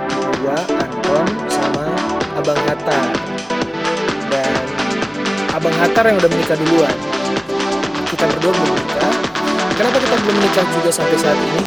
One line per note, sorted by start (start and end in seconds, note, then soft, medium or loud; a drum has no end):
0.00 0.31 G3 medium
0.00 0.31 C4 medium
0.00 0.31 D4 medium
0.00 0.31 E4 medium
0.00 0.31 G4 medium
0.10 snare medium
0.10 open hi-hat loud
0.22 closed hi-hat medium
0.33 0.53 F#3 medium
0.33 0.53 A3 medium
0.33 0.53 D4 medium
0.33 0.53 E4 medium
0.33 0.53 F#4 medium
0.33 kick loud
0.33 snare medium
0.33 closed hi-hat medium
0.57 open hi-hat loud
0.69 1.01 F#3 medium
0.69 1.01 A3 medium
0.69 1.01 D4 medium
0.69 1.01 E4 medium
0.69 1.01 A4 medium
0.69 closed hi-hat soft
0.80 kick loud
0.80 closed hi-hat medium
0.92 closed hi-hat soft
1.04 1.24 F#3 loud
1.04 1.24 A3 medium
1.04 1.24 D4 medium
1.04 1.24 E4 medium
1.04 1.24 F#4 loud
1.04 snare medium
1.04 open hi-hat loud
1.15 closed hi-hat soft
1.27 1.48 F#3 medium
1.27 1.48 A3 medium
1.27 1.48 D4 medium
1.27 1.48 E4 medium
1.27 1.48 B4 medium
1.27 kick loud
1.27 snare medium
1.27 closed hi-hat medium
1.39 closed hi-hat soft
1.51 1.70 F#3 medium
1.51 1.70 A3 medium
1.51 1.70 D4 medium
1.51 1.70 E4 medium
1.51 1.70 F#4 loud
1.51 open hi-hat loud
1.62 snare medium
1.62 closed hi-hat soft
1.74 kick loud
1.74 closed hi-hat medium
1.86 2.18 F#3 medium
1.86 2.18 A3 medium
1.86 2.18 D4 medium
1.86 2.18 E4 medium
1.86 2.18 F#4 medium
1.98 snare medium
1.98 open hi-hat loud
2.09 closed hi-hat soft
2.21 2.41 E3 medium
2.21 2.41 G3 medium
2.21 2.41 B3 medium
2.21 2.41 E4 medium
2.21 2.41 G4 medium
2.21 kick loud
2.21 snare medium
2.21 closed hi-hat medium
2.44 open hi-hat loud
2.56 2.88 E3 medium
2.56 2.88 G3 medium
2.56 2.88 B3 medium
2.56 2.88 E4 medium
2.56 2.88 A4 medium
2.56 snare medium
2.56 closed hi-hat soft
2.68 kick loud
2.68 closed hi-hat medium
2.80 closed hi-hat soft
2.91 3.12 E3 medium
2.91 3.12 G3 medium
2.91 3.12 B3 medium
2.91 3.12 E4 medium
2.91 3.12 G4 loud
2.91 snare medium
2.91 open hi-hat loud
3.03 closed hi-hat soft
3.15 3.35 E3 medium
3.15 3.35 G3 medium
3.15 3.35 B3 medium
3.15 3.35 E4 medium
3.15 3.35 B4 medium
3.15 kick loud
3.15 snare medium
3.15 closed hi-hat medium
3.26 closed hi-hat soft
3.38 open hi-hat loud
3.50 3.70 E3 medium
3.50 3.70 G3 medium
3.50 3.70 B3 medium
3.50 3.70 E4 medium
3.50 3.70 B4 loud
3.50 closed hi-hat soft
3.62 kick loud
3.62 closed hi-hat medium
3.73 3.94 E3 medium
3.73 3.94 G3 medium
3.73 3.94 B3 medium
3.73 3.94 E4 medium
3.73 3.94 A4 loud
3.85 snare medium
3.85 open hi-hat loud
3.97 4.07 E3 medium
3.97 4.07 G3 medium
3.97 4.07 B3 medium
3.97 4.07 E4 medium
3.97 4.07 A4 medium
3.97 closed hi-hat soft
4.08 4.28 G3 medium
4.08 4.28 A3 medium
4.08 4.28 B3 medium
4.08 4.28 D4 medium
4.08 4.28 G4 medium
4.08 kick loud
4.08 snare medium
4.08 closed hi-hat medium
4.08 cabasa medium
4.21 cabasa soft
4.32 snare medium
4.32 open hi-hat loud
4.43 4.76 G3 medium
4.43 4.76 A3 medium
4.43 4.76 B3 medium
4.43 4.76 D4 medium
4.43 4.76 A4 medium
4.43 closed hi-hat soft
4.43 cabasa medium
4.55 kick loud
4.55 snare medium
4.55 closed hi-hat medium
4.55 cabasa medium
4.67 closed hi-hat soft
4.67 cabasa soft
4.79 4.99 G3 medium
4.79 4.99 A3 medium
4.79 4.99 B3 medium
4.79 4.99 D4 medium
4.79 4.99 G4 loud
4.79 snare medium
4.79 open hi-hat loud
4.91 closed hi-hat soft
4.91 cabasa medium
5.02 5.23 G3 medium
5.02 5.23 A3 medium
5.02 5.23 B3 medium
5.02 5.23 D4 medium
5.02 5.23 B4 medium
5.02 kick loud
5.02 snare medium
5.02 closed hi-hat medium
5.02 cabasa medium
5.14 closed hi-hat soft
5.14 cabasa soft
5.26 5.45 G3 medium
5.26 5.45 A3 medium
5.26 5.45 B3 medium
5.26 5.45 D4 medium
5.26 5.45 G4 loud
5.26 snare medium
5.26 open hi-hat loud
5.37 closed hi-hat soft
5.37 cabasa medium
5.49 kick loud
5.49 snare medium
5.49 closed hi-hat medium
5.49 cabasa medium
5.61 5.93 G3 medium
5.61 5.93 A3 medium
5.61 5.93 B3 medium
5.61 5.93 D4 medium
5.61 5.93 G4 medium
5.61 cabasa soft
5.73 snare medium
5.73 open hi-hat loud
5.84 closed hi-hat medium
5.84 cabasa medium
5.96 6.16 G3 medium
5.96 6.16 C4 medium
5.96 6.16 D4 medium
5.96 6.16 E4 medium
5.96 6.16 G4 medium
5.96 kick loud
5.96 snare medium
5.96 closed hi-hat medium
5.96 cabasa medium
6.08 cabasa soft
6.19 snare medium
6.19 open hi-hat loud
6.31 6.63 G3 medium
6.31 6.63 C4 medium
6.31 6.63 D4 medium
6.31 6.63 E4 medium
6.31 6.63 A4 medium
6.31 closed hi-hat medium
6.31 cabasa medium
6.43 kick loud
6.43 snare medium
6.43 closed hi-hat medium
6.43 cabasa medium
6.55 closed hi-hat soft
6.55 cabasa soft
6.66 6.87 G3 medium
6.66 6.87 C4 medium
6.66 6.87 D4 medium
6.66 6.87 E4 medium
6.66 6.87 G4 loud
6.66 snare medium
6.66 open hi-hat loud
6.78 closed hi-hat soft
6.78 cabasa medium
6.90 7.10 G3 medium
6.90 7.10 C4 medium
6.90 7.10 D4 medium
6.90 7.10 E4 medium
6.90 7.10 C5 medium
6.90 kick loud
6.90 snare medium
6.90 closed hi-hat medium
6.90 cabasa medium
7.02 closed hi-hat soft
7.02 cabasa soft
7.13 7.33 G3 medium
7.13 7.33 C4 medium
7.13 7.33 D4 medium
7.13 7.33 E4 medium
7.13 7.33 G4 loud
7.13 snare medium
7.13 open hi-hat loud
7.25 closed hi-hat medium
7.25 cabasa medium
7.37 kick loud
7.37 snare medium
7.37 closed hi-hat medium
7.37 cabasa medium
7.48 7.81 G3 medium
7.48 7.81 C4 medium
7.48 7.81 D4 medium
7.48 7.81 E4 medium
7.48 7.81 G4 loud
7.48 cabasa soft
7.60 snare medium
7.60 open hi-hat loud
7.72 closed hi-hat medium
7.72 cabasa medium
7.83 8.03 F#3 medium
7.83 8.03 A3 medium
7.83 8.03 D4 medium
7.83 8.03 E4 medium
7.83 8.03 F#4 loud
7.83 kick loud
7.83 snare medium
7.83 closed hi-hat medium
7.83 cabasa medium
7.95 snare medium
7.95 cabasa soft
8.07 snare loud
8.07 open hi-hat loud
8.19 8.51 F#3 medium
8.19 8.51 A3 medium
8.19 8.51 D4 medium
8.19 8.51 E4 medium
8.19 8.51 A4 medium
8.19 snare medium
8.19 closed hi-hat medium
8.19 cabasa medium
8.30 kick loud
8.30 snare medium
8.30 closed hi-hat medium
8.30 cabasa medium
8.42 snare medium
8.42 closed hi-hat soft
8.42 cabasa soft
8.54 8.74 F#3 medium
8.54 8.74 A3 medium
8.54 8.74 D4 medium
8.54 8.74 E4 medium
8.54 8.74 F#4 loud
8.54 snare medium
8.54 open hi-hat loud
8.66 snare medium
8.66 closed hi-hat medium
8.66 cabasa medium
8.77 8.98 F#3 medium
8.77 8.98 A3 medium
8.77 8.98 D4 medium
8.77 8.98 E4 medium
8.77 8.98 B4 medium
8.77 kick loud
8.77 snare medium
8.77 closed hi-hat medium
8.77 cabasa medium
8.89 snare medium
8.89 closed hi-hat soft
8.89 cabasa soft
9.01 9.20 F#3 loud
9.01 9.20 A3 medium
9.01 9.20 D4 medium
9.01 9.20 E4 medium
9.01 9.20 F#4 loud
9.01 snare loud
9.01 open hi-hat loud
9.12 snare medium
9.12 closed hi-hat medium
9.12 cabasa medium
9.24 kick loud
9.24 snare loud
9.24 closed hi-hat medium
9.24 cabasa medium
9.36 9.68 F#3 medium
9.36 9.68 A3 medium
9.36 9.68 D4 medium
9.36 9.68 E4 medium
9.36 9.68 F#4 loud
9.36 snare medium
9.36 cabasa soft
9.48 snare loud
9.48 open hi-hat loud
9.59 snare medium
9.59 closed hi-hat medium
9.59 cabasa medium
9.71 9.91 E3 medium
9.71 9.91 G3 medium
9.71 9.91 B3 medium
9.71 9.91 E4 medium
9.71 9.91 G4 loud
9.71 kick loud
9.71 snare loud
9.71 closed hi-hat medium
9.71 cabasa medium
9.77 snare medium
9.83 snare medium
9.83 closed hi-hat soft
9.83 cabasa soft
9.89 snare medium
9.94 snare loud
9.94 open hi-hat loud
10.00 snare medium
10.06 10.38 E3 medium
10.06 10.38 G3 medium
10.06 10.38 B3 medium
10.06 10.38 E4 medium
10.06 10.38 A4 medium
10.06 snare medium
10.06 closed hi-hat medium
10.06 cabasa medium
10.12 snare medium
10.18 kick loud
10.18 snare loud
10.18 open hi-hat medium
10.18 cabasa medium
10.24 snare medium
10.30 snare medium
10.30 closed hi-hat soft
10.30 cabasa soft
10.35 snare medium
10.41 10.62 E3 medium
10.41 10.62 G3 medium
10.41 10.62 B3 medium
10.41 10.62 E4 medium
10.41 10.62 G4 loud
10.41 snare loud
10.41 open hi-hat loud
10.47 snare medium
10.53 snare medium
10.53 closed hi-hat medium
10.53 cabasa medium
10.59 snare loud
10.65 10.85 E3 medium
10.65 10.85 G3 medium
10.65 10.85 B3 medium
10.65 10.85 E4 medium
10.65 10.85 B4 medium
11.00 11.21 E3 medium
11.00 11.21 G3 medium
11.00 11.21 B3 medium
11.00 11.21 E4 medium
11.00 11.21 B4 loud
11.23 11.44 E3 loud
11.23 11.44 G3 medium
11.23 11.44 B3 medium
11.23 11.44 E4 medium
11.23 11.44 A4 loud
11.47 11.57 E3 medium
11.47 11.57 G3 medium
11.47 11.57 B3 medium
11.47 11.57 E4 medium
11.47 11.57 A4 medium
11.58 11.66 G1 medium
11.58 11.66 G3 medium
11.58 11.66 A3 medium
11.58 11.66 B3 medium
11.58 11.66 D4 medium
11.58 11.66 G4 loud
11.58 kick loud
11.58 closed hi-hat medium
11.58 crash loud
11.58 cabasa medium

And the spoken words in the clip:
Gua Anton sama Abang Hatar. Dan Abang Hatar yang udah menikah duluan. Kita berdua belum menikah. Kenapa kita belum menikah juga sampai saat ini?